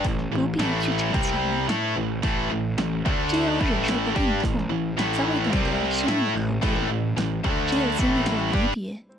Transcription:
<<
  \new Staff \with { instrumentName = "Distorted electric guitar" } { \clef bass \time 4/4 \key a \minor \tempo 4 = 110 <a, e>8 <a, e>8 <a, e a>4 <c g c'>4 <a e' a'>8 <a, e>8 | <a, e a>8 <a, e>8 <a, e>8 <d a d'>4 <a, e a>4 <g d' g'>8 | <a, e>8 <a, e>8 <a, e a>4 <c g c'>4 <a e' a'>8 <a, e>8 | <a, e a>8 <a, e>8 <a, e>8 <d a d'>4 <a, e a>4 <g d' g'>8 | }
  \new Staff \with { instrumentName = "Overdriven electric guitar" } { \clef bass \time 4/4 \key a \minor <a, e>8 <a, e>8 <a, e a>4 <c g c'>4 <a e' a'>8 <a, e>8 | <a, e a>8 <a, e>8 <a, e>8 <d a d'>4 <a, e a>4 <g d' g'>8 | <a, e>8 <a, e>8 <a, e a>4 <c g c'>4 <a e' a'>8 <a, e>8 | <a, e a>8 <a, e>8 <a, e>8 <d a d'>4 <a, e a>4 <g d' g'>8 | }
  \new Staff \with { instrumentName = "Picked electric bass" } { \clef bass \time 4/4 \key a \minor a,,8 a,,8 a,,4 c,4 a,8 a,,8 | a,,8 a,,8 a,,8 d,4 a,,4 g,8 | a,,8 a,,8 a,,4 c,4 a,8 a,,8 | a,,8 a,,8 a,,8 d,4 a,,4 g,8 | }
  \new DrumStaff \with { instrumentName = "Drums" } \drummode { \time 4/4 <hho bd>16 sn8. <hho sn>4 <hho bd>4 <hho sn>4 | <hho bd>4 <hho sn>8 bd8 hho8 bd8 <hho sn>8 bd8 | <hho bd>16 sn8. <hho sn>4 <hho bd>4 <hho sn>4 | <hho bd>4 <hho sn>8 bd8 hho8 bd8 <hho sn>8 bd8 | }
>>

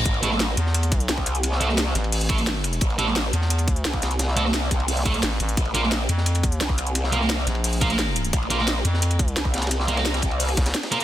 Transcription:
<<
  \new Staff \with { instrumentName = "Distorted electric guitar" } { \time 4/4 \key a \phrygian \tempo 4 = 174 r8 <a e' a'>8 r2. | r8 <a e' a'>8 r4. <a e' a'>8 r4 | r8 <a e' a'>8 r2. | r8 <a e' a'>8 r4. <a e' a'>8 r4 |
r8 <bes f' bes'>8 r2. | r8 <bes f' bes'>8 r4. <bes f' bes'>8 r4 | r8 <bes f' bes'>8 r2. | r8 <bes f' bes'>8 r2 r8 <bes f' bes'>8 | }
  \new Staff \with { instrumentName = "FM bass" } { \clef bass \time 4/4 \key a \phrygian r4. e,4. r4 | r4. a,,2~ a,,8 | r4. e,4. r4 | r2. a,,8 a,,8 |
r4. f,4. r4 | r4. bes,,2~ bes,,8 | r4. f,4. r4 | r2 r8 c,8 r4 | }
  \new Staff \with { instrumentName = "Wobble bass" } { \clef bass \time 4/4 \key a \phrygian a,,8 a,,4 r4. c,4~ | c,4. r2 r8 | a,,8 a,,4 r4. c,4~ | c,4. c,4. r4 |
bes,,8 bes,,4 r4. c,4~ | c,4. r2 r8 | bes,,8 bes,,4 r4. c,4~ | c,4. c,4 r4. | }
  \new DrumStaff \with { instrumentName = "Drums" } \drummode { \time 4/4 <hh bd cymr>16 cymr16 <hh cymr sn>16 sn16 <hh cymr sn>8 <hh cymr>16 sn16 <hh cymr>16 <hh cymr>16 <hh bd cymr>16 hh16 <hh cymr sn>16 <bd ss>16 <hh cymr>16 hh16 | <hh cymr>16 sn16 <hh cymr sn>16 <ss sn>16 <hh cymr sn>16 sn16 <hh cymr sn>16 cymr16 <hh hho>16 hh16 <hh bd cymr>16 hh16 <hh cymr sn>8 <hh cymr>16 hh16 | <hh bd cymr>16 cymr16 <hh cymr sn>16 sn16 <hh cymr sn>8 <hh cymr>16 sn16 <hh cymr>16 <hh cymr>16 <hh bd cymr>16 hh16 <hh cymr sn>16 <bd ss>16 <hh cymr sn>16 hh16 | <hh cymr sn>16 sn16 <hh cymr sn>16 <ss sn>16 <hh cymr sn>16 sn16 <hh bd cymr sn>16 cymr16 <hh hho>16 hh16 <hh bd cymr>16 hh16 <hh cymr sn>8 <hh cymr>16 hh16 |
<hh bd cymr>16 cymr16 <hh cymr sn>16 sn16 <hh cymr sn>8 <hh cymr>16 sn16 <hh cymr>16 <hh cymr>16 <hh bd cymr>16 hh16 <hh cymr sn>16 <bd ss>16 <hh cymr>16 hh16 | <hh cymr>16 sn16 <hh cymr sn>16 <ss sn>16 <hh cymr sn>16 sn16 <hh cymr sn>16 cymr16 <hh hho>16 hh16 <hh bd cymr>16 hh16 <hh cymr sn>8 <hh cymr>16 hh16 | <hh bd cymr>16 cymr16 <hh cymr sn>16 sn16 <hh cymr sn>8 <hh cymr>16 sn16 <hh cymr>16 <hh cymr>16 <hh bd cymr>16 hh16 <hh cymr sn>16 <bd ss>16 <hh cymr sn>32 <cymr sn>32 <hh cymr sn>32 <cymr sn>32 | <hh cymr>16 sn16 <hh cymr sn>16 <cymr ss sn>16 <hh cymr sn>16 <hh cymr sn>16 <hh bd cymr sn>16 cymr16 <hh hho>16 <hh ss>16 <hh bd cymr sn>16 <hh cymr sn>16 <hh cymr sn>16 <cymr sn>16 <hh cymr sn>8 | }
>>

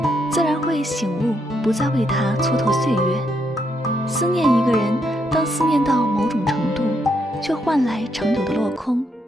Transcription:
<<
  \new Staff \with { instrumentName = "Music box" } { \time 3/4 \key g \major \tempo 4 = 103 b''8 d'''8 e'''4. r8 | e'''8 d'''8 d'''8 c'''8 d'''4 | e'''8 d'''8 d'''8 c'''8 e'''4 | d'''8 b''8 b''4 a''4 |
g''2 r4 | }
  \new Staff \with { instrumentName = "String section" } { \time 3/4 \key g \major << { <d g b'>2 <fis a'>4 | <e c''>2. | <c a c''>2. | <d g b'>2 <fis c''>4 |
<g b'>2. | } \\ { d'2.~ | d'2. | e'2. | d'2 d'4~ |
d'2. | } >> }
  \new Staff \with { instrumentName = "Nylon-string guitar" } { \time 3/4 \key g \major << { r2. | r2. | r2. | r2. |
r2 d''16 b'8. | } \\ { d8 b8 d'8 b'8 d8 a8 | c8 g8 e'8 g'8 c''8 g'8 | c8 a8 c'8 e'8 a'8 e'8 | d8 b8 d'8 b'8 d8 a8 |
g,8 d8 b8 d'8 g'8 d'8 | } >> }
>>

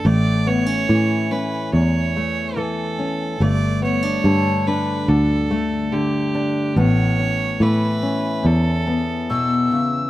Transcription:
<<
  \new Staff \with { instrumentName = "Tin whistle" } { \time 4/4 \key a \mixolydian \tempo 4 = 71 r1 | r1 | r2. e'''4 | }
  \new Staff \with { instrumentName = "Fiddle" } { \time 4/4 \key a \mixolydian d''8 cis''4 b'8 cis''4 a'4 | d''8 cis''4 b'8 a'4 g'4 | cis''4 b'4 a'4. r8 | }
  \new Staff \with { instrumentName = "Steel-string acoustic guitar" } { \time 4/4 \key a \mixolydian << { a8 b16 cis'16 e'8 cis'4 a4 cis'8 | a8 b16 d'16 a'8 d'4 a4 d'8 | b8 cis'8 e'8 cis'4 b4. | } \\ { a,4 e4 e,4 e4 | g,4 d4 d4 d4 | a,4 e4 e,4 b,8 cis8 | } >> }
  \new Staff \with { instrumentName = "Fingered electric bass" } { \clef bass \time 4/4 \key a \mixolydian a,,4 a,4 e,2 | g,,4 g,4 d,2 | a,,4 a,4 e,2 | }
>>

